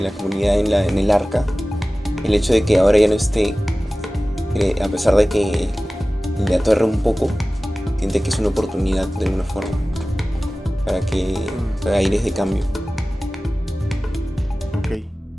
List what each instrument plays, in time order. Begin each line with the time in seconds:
Already playing: ambient pad D4 G4 C5 D5
0.09 snare, tambourine, cabasa
0.19 snare, closed hi-hat, cabasa, low woodblock
0.32 finger snap, tambourine, cabasa
0.42 sub bass D2, kick, tambourine, cabasa
0.65 sub bass D2, synth arpeggio sound D4, closed hi-hat, tambourine, cabasa
0.78 snare, mid tom, cabasa
0.89 synth arpeggio sound E4, finger snap, kick, cross-stick, snare, tambourine, cabasa
1.02 cabasa
1.12 snare, closed hi-hat, tambourine, cabasa
1.25 cabasa, low woodblock
1.35 sub bass C2, synth arpeggio sound D4, kick, tambourine, cabasa
1.48 cross-stick, closed hi-hat, cabasa
1.59 synth arpeggio sound E4, closed hi-hat, tambourine, cabasa
1.71 sub bass D2, cabasa, low woodblock
1.81 ambient pad F5, finger snap, kick, snare, tambourine, cabasa
1.95 snare, cabasa
2.05 sub bass A1, synth arpeggio sound D4, closed hi-hat, tambourine, cabasa, low woodblock
2.18 finger snap, cross-stick, snare, cabasa
2.28 sub bass D2, synth arpeggio sound E4, kick, tambourine, cabasa
2.52 sub bass D2, closed hi-hat, tambourine, cabasa
2.64 snare, mid tom, cabasa
2.75 synth arpeggio sound D4, finger snap, kick, cross-stick, snare, tambourine, cabasa
2.88 snare, cabasa
2.98 synth arpeggio sound E4, closed hi-hat, tambourine, cabasa
3.11 cabasa
3.21 kick, tambourine, cabasa
3.34 snare, cabasa
3.45 sub bass A1, synth arpeggio sound D4, cross-stick, closed hi-hat, tambourine, cabasa
3.57 sub bass D2, mid tom, cabasa
3.68 synth arpeggio sound E4, finger snap, kick, snare, tambourine, cabasa
3.80 snare, cabasa
3.91 sub bass D2, closed hi-hat, tambourine, cabasa, low woodblock
4.04 finger snap, cross-stick, closed hi-hat, cabasa
4.15 sub bass D2, synth arpeggio sound D4, kick, tambourine, cabasa
4.38 sub bass D2, synth arpeggio sound E4, closed hi-hat, tambourine, cabasa
4.50 snare, mid tom, cabasa
4.60 finger snap, kick, snare, tambourine, cabasa
4.74 cross-stick, cabasa
4.84 synth arpeggio sound D4, snare, closed hi-hat, tambourine, cabasa
4.96 cabasa, low woodblock
5.07 sub bass C2, synth arpeggio sound E4, kick, tambourine, cabasa
5.20 closed hi-hat, cabasa
5.31 cross-stick, closed hi-hat, tambourine, cabasa
5.43 sub bass D2, cabasa, low woodblock
5.54 synth arpeggio sound D4, finger snap, kick, snare, tambourine, cabasa
5.66 snare, cabasa
5.77 sub bass A1, synth arpeggio sound E4, closed hi-hat, tambourine, cabasa, low woodblock
5.90 finger snap, snare, cabasa
6.00 sub bass D2, kick, cross-stick, tambourine, cabasa
6.24 sub bass D2, synth arpeggio sound D4, closed hi-hat, tambourine, cabasa
6.36 snare, mid tom, cabasa
6.47 synth arpeggio sound E4, finger snap, kick, snare, tambourine, cabasa
6.59 cross-stick, snare, cabasa
6.70 closed hi-hat, tambourine, cabasa
6.83 cabasa
6.94 synth arpeggio sound D4, kick, tambourine, cabasa
7.06 snare, cabasa
7.17 sub bass D2, synth arpeggio sound E4, closed hi-hat, tambourine, cabasa
7.30 synth arpeggio sound A3, cross-stick, mid tom, cabasa
7.40 finger snap, kick, snare, tambourine, cabasa
7.53 snare, cabasa
7.63 sub bass D2, synth arpeggio sound D4, closed hi-hat, tambourine, cabasa, low woodblock
7.76 sub bass A1, finger snap, closed hi-hat, cabasa
7.87 sub bass D2, synth arpeggio sound E4, kick, tambourine, cabasa
8.10 sub bass D2, closed hi-hat, tambourine, cabasa
8.23 snare, mid tom, cabasa
8.33 synth arpeggio sound D4, finger snap, kick, cross-stick, snare, tambourine, cabasa
8.46 cabasa
8.56 synth arpeggio sound E4, snare, closed hi-hat, tambourine, cabasa
8.69 cabasa, low woodblock
8.80 sub bass C2, kick, tambourine, cabasa
8.92 cross-stick, closed hi-hat, cabasa
9.03 synth arpeggio sound D4, closed hi-hat, tambourine, cabasa
9.15 sub bass D2, cabasa, low woodblock
9.25 synth arpeggio sound E4, ambient pad D5, finger snap, kick, snare, tambourine, cabasa
9.39 snare, cabasa
9.49 sub bass A1, closed hi-hat, tambourine, cabasa, low woodblock
9.62 finger snap, cross-stick, snare, cabasa
9.72 sub bass D2, synth arpeggio sound D4, kick, tambourine, cabasa
9.95 sub bass D2, synth arpeggio sound E4, closed hi-hat, tambourine, cabasa
10.08 snare, mid tom, cabasa
10.19 finger snap, kick, cross-stick, snare, tambourine, cabasa
10.32 snare, cabasa
10.42 synth arpeggio sound D4, closed hi-hat, tambourine, cabasa
10.55 cabasa
10.65 synth arpeggio sound E4, kick, tambourine, cabasa
10.78 snare, cabasa
10.89 sub bass A1, cross-stick, closed hi-hat, tambourine, cabasa
11.01 sub bass D2, mid tom, cabasa
11.12 synth arpeggio sound D4, finger snap, kick, snare, tambourine, cabasa
11.25 snare, cabasa
11.35 sub bass D2, synth arpeggio sound E4, closed hi-hat, tambourine, cabasa, low woodblock
11.48 finger snap, cross-stick, closed hi-hat, cabasa
11.58 sub bass D2, kick, tambourine, cabasa
11.82 sub bass D2, synth arpeggio sound D4, closed hi-hat, tambourine, cabasa
11.95 snare, mid tom, cabasa
12.05 synth arpeggio sound E4, finger snap, kick, snare, tambourine, cabasa
12.18 cross-stick, cabasa
12.29 snare, closed hi-hat, tambourine, cabasa
12.41 cabasa, low woodblock
12.52 sub bass C2, synth arpeggio sound D4, kick, tambourine, cabasa
12.64 closed hi-hat, cabasa
12.75 synth arpeggio sound E4, cross-stick, closed hi-hat, tambourine, cabasa
12.87 sub bass D2, cabasa, low woodblock
12.98 finger snap, kick, snare, tambourine, cabasa
13.11 snare, cabasa
13.21 sub bass A1, synth arpeggio sound D4, closed hi-hat, tambourine, cabasa, low woodblock
13.34 finger snap, snare, cabasa
13.45 sub bass D2, synth arpeggio sound E4, kick, cross-stick, tambourine, cabasa
13.68 sub bass D2, closed hi-hat, tambourine, cabasa
13.80 snare, mid tom, cabasa
13.91 synth arpeggio sound D4, finger snap, kick, snare, tambourine, cabasa
14.04 cross-stick, snare, cabasa
14.14 synth arpeggio sound E4, kick, closed hi-hat, tambourine, cabasa
14.27 cabasa
14.38 kick, snare, tambourine, cabasa
14.50 cabasa, low woodblock
14.61 sub bass A1, synth arpeggio sound D5, snare, closed hi-hat, tambourine, cabasa
14.73 sub bass D2, synth arpeggio sound D4, cross-stick, mid tom, cabasa
14.84 sub bass A1, synth arpeggio sound A4, finger snap, kick, tambourine, cabasa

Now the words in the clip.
la comunidad en, la, en el arca. El hecho de que ahora ya no esté, cre- a pesar de que le aterra un poco, siente que es una oportunidad de alguna forma para que Mm. para aires de cambio. Ok.